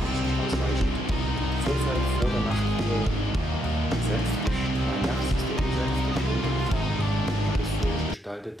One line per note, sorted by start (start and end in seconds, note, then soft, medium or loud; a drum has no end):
0.00 0.38 C2 medium
0.00 0.79 C3 medium
0.00 0.79 G3 medium
0.00 0.78 C4 medium
0.00 0.80 C4 loud
0.00 0.79 D#4 medium
0.00 0.78 C5 loud
0.24 crash medium
0.52 0.93 C2 loud
0.52 snare loud
0.52 crash medium
0.67 snare soft
0.80 2.21 C3 medium
0.80 2.21 G3 medium
0.80 2.20 C4 medium
0.80 2.24 D#4 medium
0.80 kick medium
0.80 crash medium
1.08 1.30 C2 loud
1.08 1.62 D#4 medium
1.08 1.62 D#5 medium
1.08 kick loud
1.08 crash loud
1.37 1.58 C2 medium
1.37 crash medium
1.65 1.86 C2 medium
1.65 2.20 C3 medium
1.65 2.21 G3 medium
1.65 2.21 C4 medium
1.65 2.18 F4 medium
1.65 2.23 F5 medium
1.65 snare loud
1.65 crash medium
1.94 2.15 C2 loud
1.94 2.21 C3 medium
1.94 2.21 G3 medium
1.94 2.20 C4 medium
1.94 crash medium
2.21 2.42 G#1 medium
2.21 3.04 G#2 medium
2.21 3.05 D#3 loud
2.21 3.05 G#3 loud
2.21 3.05 C4 loud
2.21 3.05 D#4 medium
2.21 2.48 G4 medium
2.21 2.50 G5 loud
2.21 kick loud
2.21 crash medium
2.49 2.70 G#1 medium
2.49 3.02 G#4 medium
2.49 3.02 G#5 loud
2.49 crash medium
2.78 2.99 G#1 loud
2.78 snare loud
2.78 crash medium
3.06 3.27 G#1 medium
3.06 3.34 G#2 medium
3.06 3.33 D#3 medium
3.06 3.33 G#3 medium
3.06 3.33 C4 medium
3.06 3.37 D#4 medium
3.06 kick medium
3.06 crash medium
3.34 3.55 D#2 loud
3.34 4.17 D#3 medium
3.34 4.17 G3 loud
3.34 4.18 A#3 loud
3.34 4.17 D#4 loud
3.34 kick loud
3.34 crash medium
3.64 3.84 D#2 medium
3.64 crash medium
3.91 4.31 A#1 medium
3.91 snare loud
3.91 crash medium
4.18 4.45 D#3 medium
4.18 4.45 G3 medium
4.18 4.45 A#3 medium
4.18 4.48 D#4 medium
4.18 crash medium
4.45 4.87 C2 loud
4.45 5.28 C3 medium
4.45 5.29 G3 medium
4.45 5.26 C4 loud
4.45 5.29 C4 loud
4.45 5.29 D#4 loud
4.45 5.26 C5 loud
4.45 kick loud
4.45 crash medium
4.75 crash medium
5.01 5.42 C2 medium
5.01 snare loud
5.01 crash medium
5.29 6.70 C3 medium
5.29 6.69 G3 medium
5.29 6.69 C4 medium
5.29 6.72 D#4 medium
5.29 kick medium
5.29 crash medium
5.58 5.79 C2 loud
5.58 6.10 D#4 medium
5.58 6.16 D#5 medium
5.58 kick loud
5.58 crash medium
5.74 snare soft
5.86 6.06 C2 medium
5.86 crash medium
6.14 6.35 C2 medium
6.14 6.68 C3 medium
6.14 6.69 G3 medium
6.14 6.70 C4 loud
6.14 6.67 F4 medium
6.14 6.73 F5 loud
6.14 snare loud
6.14 crash loud
6.41 6.63 C2 loud
6.41 6.69 C3 medium
6.41 6.69 G3 medium
6.41 6.68 C4 medium
6.41 crash medium
6.69 6.91 G#1 medium
6.69 7.52 G#2 medium
6.69 7.52 D#3 medium
6.69 7.53 G#3 medium
6.69 7.53 C4 loud
6.69 7.53 D#4 loud
6.69 6.98 D#4 medium
6.69 kick loud
6.69 crash loud
6.76 7.02 D#5 loud
6.99 7.19 G#1 medium
6.99 7.52 D4 medium
6.99 7.52 D5 medium
6.99 crash medium
7.27 7.47 G#1 loud
7.27 snare loud
7.27 crash medium
7.43 snare soft
7.54 7.75 G#1 medium
7.54 7.82 G#2 medium
7.54 7.80 D#3 medium
7.54 7.81 G#3 medium
7.54 7.81 C4 medium
7.54 7.84 D#4 medium
7.54 kick medium
7.54 crash medium
7.81 8.03 D#2 loud
7.81 8.14 D#3 medium
7.81 8.14 G3 medium
7.81 8.14 A#3 medium
7.81 8.14 D#4 loud
7.81 kick loud
7.81 crash medium
7.97 snare soft
8.10 crash medium